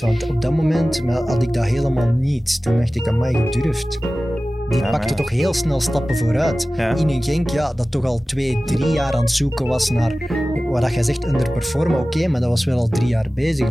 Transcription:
X:1
M:4/4
L:1/8
Q:"Swing" 1/4=175
K:Bbm
V:1 name="Tonewheel organ"
F3 E2 F3- | F3 z4 z | z B2 A A3 B- | B A2 A B F A A |
F3 E2 F3- | F3 z4 z | z A2 B d2 z B | =A ^G E F E F2 F- |
F B6 z | z8 |]
V:2 name="Hollow-body jazz guitar"
z4 [A,DF] z2 [A,DF] | z3 [A,DF] z3 [E,B,DG] | z3 [E,B,DG] z3 [F,A,D] | [F,A,D] z2 [F,A,D] z4 |
z2 [F,A,D] z2 [F,A,D] z2 | [F,A,D] z2 [F,A,D] z4 | z3 [_F,B,D] z4 | z4 [F,=A,E^G] z3 |
z2 [A,DF] z2 [E,B,DG] z2 | z3 [F,=A,E^G] z3 [^G,DF] |]
V:3 name="Tonewheel organ" clef=bass
B,,,3 B,,, F,,,4 | B,,,4 F,,,4 | E,,4 B,,,4 | B,,,4 F,,,3 F,, |
B,,,4 F,,,4 | B,,,4 F,,,4 | G,,,4 B,,,4 | F,,,4 C,,2- (3C,, E,, =A,,, |
B,,,4 E,,4 | F,,3 F,, C,,4 |]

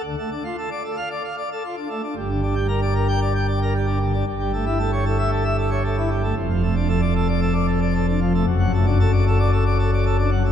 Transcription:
X:1
M:4/4
L:1/16
Q:1/4=114
K:Dm
V:1 name="Pipe organ"
D, A, D F A d A f d f d A F D A, D | G,, D, D G B d B g d g d B G D D, D | G,, G, A, E A ^c A e A e A c A E G, A, | F,, F, A, D A d A d A d A d A D F, A, |
[K:D] F,, F, A, D A d A d A d A d A D F, A, |]
V:2 name="Pipe organ" clef=bass
D,, z12 z3 | G,,,16 | G,,,16 | F,,,16 |
[K:D] F,,,16 |]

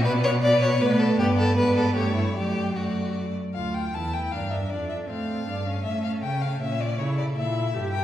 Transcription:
X:1
M:3/4
L:1/8
Q:1/4=157
K:D
V:1 name="Violin"
d2 d2 d2 | d2 d2 c2 | d2 d3 z | [K:Dm] f g a g f e |
d e f4 | e f g f e d | ^c d e3 g |]
V:2 name="Violin"
B c d c B A | G A B A G E | G2 F2 z2 | [K:Dm] A4 B2 |
A6 | A4 ^c2 | A4 A B |]
V:3 name="Viola"
B,2 B,2 B,2 | B,2 B,2 A,2 | A,2 A,3 z | [K:Dm] F2 E2 D2 |
D2 C2 D ^C- | ^C4 C2 | E2 E2 G2 |]
V:4 name="Cello" clef=bass
B,,4 A,,2 | G,,2 ^G,,2 =G,,2 | F,,4- F,, z | [K:Dm] D,,2 E,,2 G,,2 |
F,,2 A,,2 G,,2 | A,,2 ^C,2 B,,2 | ^C,2 B,,2 G,,2 |]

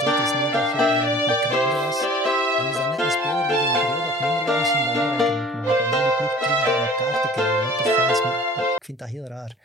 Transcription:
X:1
M:6/8
L:1/16
Q:3/8=82
K:F
V:1 name="Violin section"
d4 f2 e2 d4 | c2 c2 d2 e4- e/2 z3/2 | f3/2 a/2 g2 a2 f6 | f6 z4 c2- |
c4 e2 d2 c4 | c2 d2 e2 f4 c2 |]
V:2 name="Cavaquinho"
[DBdg]4 [DBdg]2 [DBdg]4 [Bdg]2 | [EGce]4 [EGce]2 [EGce]4 [Gce]2 | [FAcf]4 [FAcf]2 [FAcf]4 [Acf]2 | [DBdf]4 [DBdf]2 [DBdf]4 [Bdf]2 |
[Bceg]4 [Bceg]2 [Bceg]4 [ceg]2 | [FAcf]4 [FAcf]2 [FAcf]4 [Acf]2 |]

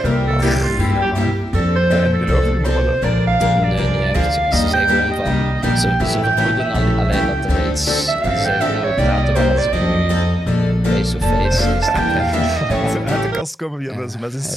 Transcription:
X:1
M:4/4
L:1/16
Q:"Swing" 1/4=161
K:Bblyd
V:1 name="Clarinet"
B2 A2 G2 F2 E2 G2 z4 | A2 c4 A6 c4 | d2 f4 d6 f4 | _e2 g4 e6 g4 |
e2 g4 e6 g4 | z6 e2 f2 g2 e2 ^c2 | (3d2 _e2 d2 c2 d2 e8 | z8 a2 c2 f2 a2 |
g2 f2 e2 _e2 ^c2 =E2 G2 B2 |]
V:2 name="Steel-string acoustic guitar"
[C,G,B,EG]2 z2 [C,G,B,EG] z3 [C,G,B,EG]2 z2 [C,G,B,EG] z3 | [F,CDA]2 z2 [F,CDA] z3 [F,CDA]2 z2 [F,CDA] z3 | [D,F,B,D_A]2 z2 [D,F,B,DA] z3 [D,F,B,DA]2 z2 [D,F,B,DA] z3 | [_E,G,B,DG]2 z2 [E,G,B,DG] z3 [E,G,B,DG]2 z2 [E,G,B,DG] z3 |
[E,G,^CEA]2 z2 [E,G,CEA] z3 [E,G,CEA]2 z2 [E,G,CEA] z3 | [D,F,CDA]2 z2 [D,F,CDA] z3 [D,F,CDA]2 z2 [D,F,CDA] z3 | [C,G,B,_EG]2 z2 [C,G,B,EG] z3 [F,CEA]2 z2 [F,CEA] z3 | [D,F,B,DA]2 z2 [D,F,B,DA] z3 [D,F,B,DA]2 z2 [D,F,B,DA] z3 |
[E,G,DEB]2 z2 [E,G,DEB] z3 [E,G,^CEA]2 z2 [E,G,CEA] z3 |]
V:3 name="Steel-string acoustic guitar"
[C,G,B,EG]2 z2 [C,G,B,EG] z3 [C,G,B,EG]2 z2 [C,G,B,EG] z3 | [F,CDA]2 z2 [F,CDA] z3 [F,CDA]2 z2 [F,CDA] z3 | [F,_A,DFB]2 z2 [F,A,DFB] z3 [F,A,DFB]2 z2 [F,A,DFB] z3 | [_E,G,B,DG]2 z2 [E,G,B,DG] z3 [E,G,B,DG]2 z2 [E,G,B,DG] z3 |
[^C,E,A,^CG]2 z2 [C,E,A,CG] z3 [C,E,A,CG]2 z2 [C,E,A,CG] z3 | [D,F,CDA]2 z2 [D,F,CDA] z3 [D,F,CDA]2 z2 [D,F,CDA] z3 | [C,G,B,_EG]2 z2 [C,G,B,EG] z3 [F,CEA]2 z2 [F,CEA] z3 | [D,F,B,DA]2 z2 [D,F,B,DA] z3 [D,F,B,DA]2 z2 [D,F,B,DA] z3 |
[E,B,DG]2 z2 [E,B,DG] z3 [^C,E,A,^CG]2 z2 [C,E,A,CG] z3 |]
V:4 name="Upright bass" clef=bass
C,,8 G,,8 | F,,8 C,,8 | B,,,4 B,,,4 C,,4 D,,4 | _E,,8 C,,4 B,,,4 |
A,,,8 B,,,4 ^C,,4 | D,,8 A,,,8 | C,,8 F,,8 | B,,,8 F,,,8 |
E,,8 A,,,8 |]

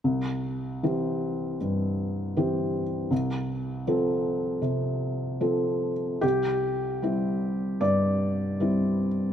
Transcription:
X:1
M:4/4
L:1/8
Q:1/4=77
K:C
V:1 name="Felt piano"
z8 | z8 | G4 d4 |]
V:2 name="Felt piano"
C,,2 [E,CG]2 G,,2 [E,CG]2 | C,,2 [F,CA]2 C,2 [F,CA]2 | C,,2 [G,CE]2 G,,2 [G,CE]2 |]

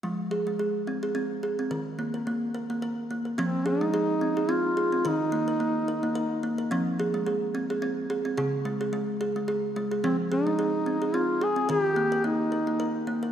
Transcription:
X:1
M:3/4
L:1/16
Q:"Swing 16ths" 1/4=108
K:Fm
V:1 name="Duduk"
z12 | z12 | C2 E6 F4 | E8- E2 z2 |
z12 | z12 | C2 E6 F2 A2 | G4 E6 z2 |]
V:2 name="Kalimba"
A,2 A A, A2 C A C2 A C | B2 B, B B,2 B B, B2 B, B | C2 A A, A2 C A C2 A C | B2 B, B B,2 B B, B2 B, B |
C2 A A, A2 C A C2 A C | A2 A, A A,2 A A, A2 A, A | C2 A A, A2 C A C2 A C | B2 B, B B,2 B B, B2 B, B |]
V:3 name="Kalimba" clef=bass
F,12 | E,12 | F,8 z4 | E,8 z4 |
F,8 z4 | D,8 z4 | F,8 z4 | E,8 z4 |]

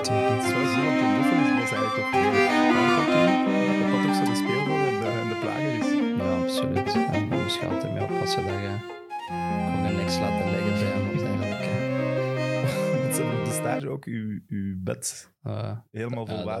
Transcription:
X:1
M:3/4
L:1/16
Q:1/4=157
K:Cm
V:1 name="Violin"
e2 g2 c'2 e'2 c'2 g2 | f2 a2 c'2 d'2 c'2 a2 | f2 g2 =b2 d'2 e2 g2 | =B2 d2 =b2 g2 b2 c'2 |
z4 e4 e4 | z4 d4 d4 | [K:Fm] d4 A4 B4 | z4 A4 A4 |
c12- | c12 | c12- | c12 |]
V:2 name="Violin"
g4 f4 e4 | d4 c4 z2 g a | g2 e2 f3 e f2 e2 | e4 d6 g a |
g4 f4 e4 | d2 B2 c4 z2 g a | [K:Fm] g2 e2 f3 e =e3 g | g4 f4 z2 a b |
a3 g3 f2 a3 g | f4 c4 z2 e f | e3 d3 c2 e3 d | c4 B4 z4 |]
V:3 name="Cello"
G4 F4 E4 | D4 C4 z2 G A | G2 E2 F3 E F2 E2 | E4 D6 G A |
G4 F4 E4 | D2 B,2 C4 z2 G A | [K:Fm] G2 E2 F3 E =E3 G | G4 F4 z4 |
F,,12 | A,,12 | C,12 | E,12 |]
V:4 name="Viola"
C12- | C12 | =B,8 C4 | G,8- G,2 z2 |
C4 z8 | C4 z8 | [K:Fm] B,4 C4 C4 | F,4 z8 |
F,2 A,2 C2 F2 C2 A,2 | F,2 A,2 C2 F2 C2 A,2 | G,2 C2 E2 G2 E2 C2 | G,2 C2 E2 G2 E2 C2 |]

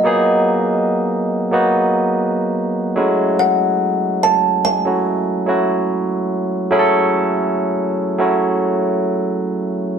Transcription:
X:1
M:4/4
L:1/16
Q:"Swing 16ths" 1/4=72
K:F#dor
V:1 name="Kalimba"
d8- d3 z4 z | f4 a2 g8- g2- | g12 z4 |]
V:2 name="Tine electric piano"
[F,^A,B,DG]6- [F,A,B,DG] [F,A,B,DF]6- [F,A,B,DF] [F,G,=A,CE]2- | [F,G,A,CE]6 z [F,A,CEF]3 [F,A,CEF]6 | [F,A,CEGA]6- [F,A,CEGA] [F,A,CEF]6- [F,A,CEF] z2 |]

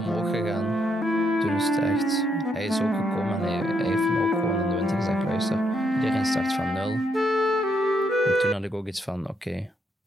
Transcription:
X:1
M:3/4
L:1/16
Q:1/4=63
K:F
V:1 name="Recorder"
F,2 A,2 E2 D2 _D2 =B, A, | G,2 F, E E2 F,2 G,2 A,2 | [K:Am] C6 A2 G2 B2 |]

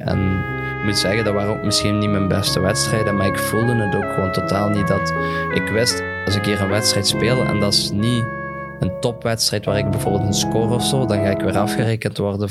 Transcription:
X:1
M:3/4
L:1/16
Q:1/4=76
K:C#m
V:1 name="Oboe"
G6 e2 d4 | c6 g2 e4 | c4 B2 A2 G2 ^B2 | ^B2 z2 c4 z4 |
z12 |]
V:2 name="Grand piano"
z12 | z12 | z12 | z8 c4 |
e2 f2 g2 f2 e2 f2 |]
V:3 name="Grand piano" clef=bass
^B,,,2 ^B,,2 D2 G2 D2 D,2 | C,,2 G,,2 C2 G2 C2 E,2 | E,,2 [CG]2 F,,2 [CA]2 G,,2 [^B,F]2 | [C,,E,G,E]12 |
C,, G,, E, G, E G, G E G E G, E, |]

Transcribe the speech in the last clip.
En ik moet zeggen, dat waren ook misschien niet mijn beste wedstrijden, maar ik voelde het ook gewoon totaal niet dat... Ik wist, als ik hier een wedstrijd speel en dat is niet een topwedstrijd waar ik bijvoorbeeld een score of zo, dan ga ik weer afgerekend worden